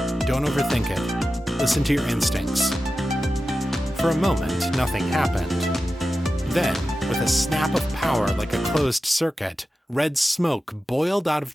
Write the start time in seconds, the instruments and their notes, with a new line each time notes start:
Already playing: slap bass A#1, synth pluck C4 F4 A#4 C5
0.08 closed hi-hat, shaker
0.21 synth pluck E5, kick, closed hi-hat, shaker
0.34 closed hi-hat, shaker
0.46 slap bass A#1, synth pluck C4 F4 A#4 C5, open hi-hat, shaker
0.59 synth pluck F5, closed hi-hat, shaker
0.70 synth pluck C4 F4 A#4 D5, kick, snare, clap, closed hi-hat, shaker
0.84 synth pluck A5, closed hi-hat, shaker
0.96 slap bass A#1, synth pluck C4 F4 A#4 C5, open hi-hat, shaker
1.09 synth pluck G5, closed hi-hat, shaker
1.21 synth pluck C4 F4 A#4 C5 F5, kick, closed hi-hat, shaker
1.34 closed hi-hat, shaker
1.46 slap bass A#1, synth pluck C4 F4 A#4 C5, open hi-hat, shaker
1.59 synth pluck E5, closed hi-hat, shaker
1.71 synth pluck C4 F4 A#4 C5, kick, snare, clap, closed hi-hat, shaker
1.85 closed hi-hat, shaker
1.97 slap bass A#1, synth pluck C4 F4 A#4 D5, open hi-hat, shaker
2.10 closed hi-hat, shaker
2.22 supersaw synth C3 C4 D4 G4, synth pluck C4 D4 G4 C5 D5, kick, closed hi-hat, shaker
2.35 closed hi-hat, shaker
2.47 slap bass C2, synth pluck C4 D4 G4 C5, open hi-hat, shaker
2.60 synth pluck E5, closed hi-hat, shaker
2.72 synth pluck C4 D4 G4 C5, kick, snare, clap, closed hi-hat, shaker
2.85 synth pluck A5, closed hi-hat, shaker
2.98 slap bass C2, synth pluck C4 D4 G4 C5, open hi-hat, shaker
3.11 synth pluck G5, closed hi-hat, shaker
3.23 synth pluck C4 D4 G4 C5 G5, kick, closed hi-hat, shaker
3.36 closed hi-hat, shaker
3.48 slap bass C2, synth pluck C4 D4 G4 C5 G5, open hi-hat, shaker
3.61 closed hi-hat, shaker
3.73 synth pluck C4 D4 G4 C5 D5, kick, snare, clap, closed hi-hat, shaker
3.86 closed hi-hat, shaker
3.99 slap bass C2, synth pluck C4 D4 G4 C5 E5, open hi-hat, shaker
4.11 closed hi-hat, shaker
4.24 supersaw synth F3 A4, synth pluck C4 E4 F4 A4 E5, kick, closed hi-hat, shaker
4.37 closed hi-hat, shaker
4.49 slap bass F2, synth pluck C4 E4 F4 A4, open hi-hat, shaker
4.62 synth pluck F5, closed hi-hat, shaker
4.74 synth pluck C4 E4 F4 A4, kick, snare, clap, closed hi-hat, shaker
4.87 synth pluck A5, closed hi-hat, shaker
4.99 slap bass F2, synth pluck C4 E4 F4 G4, open hi-hat, shaker
5.12 synth pluck G5, closed hi-hat, shaker
5.25 synth pluck C4 E4 F4 A4 F5, kick, closed hi-hat, shaker
5.37 closed hi-hat, shaker
5.50 slap bass F2, synth pluck C4 E4 F4 A4, open hi-hat, shaker
5.63 synth pluck E5, closed hi-hat, shaker
5.75 synth pluck C4 E4 F4 A4, kick, snare, clap, closed hi-hat, shaker
5.88 closed hi-hat, shaker
6.00 slap bass F2, synth pluck C4 E4 F4 A4, open hi-hat, shaker
6.13 closed hi-hat, shaker
6.26 supersaw synth C3 D4, synth pluck C4 D4 G4 C5 D5, kick, closed hi-hat, shaker
6.39 closed hi-hat, shaker
6.51 slap bass C2, synth pluck C4 D4 G4 D5, open hi-hat, shaker
6.64 synth pluck E5, closed hi-hat, shaker
6.75 synth pluck C4 D4 G4 C5, kick, snare, clap, closed hi-hat, shaker
6.89 synth pluck A5, closed hi-hat, shaker
7.01 slap bass C2, synth pluck C4 D4 G4 C5, open hi-hat, shaker
7.14 synth pluck G5, closed hi-hat, shaker
7.26 synth pluck C4 D4 G4 C5 G5, kick, closed hi-hat, shaker
7.39 closed hi-hat, shaker
7.52 slap bass C2, synth pluck C4 D4 G4 C5 G5, open hi-hat, shaker
7.64 closed hi-hat, shaker
7.76 synth pluck C4 D4 G4 C5 D5, kick, snare, clap, closed hi-hat, shaker
7.90 closed hi-hat, shaker
8.02 slap bass A#1, supersaw synth A#3 F4, synth pluck C4 F4 A#4 C5 E5, open hi-hat, shaker
8.15 closed hi-hat, shaker
8.27 synth pluck E5, kick, closed hi-hat, shaker
8.40 closed hi-hat, shaker
8.52 slap bass A#1, synth pluck C4 F4 A#4 D5, open hi-hat, shaker
8.65 synth pluck F5, closed hi-hat, shaker
8.77 synth pluck C4 F4 A#4 C5, kick, snare, clap, closed hi-hat, shaker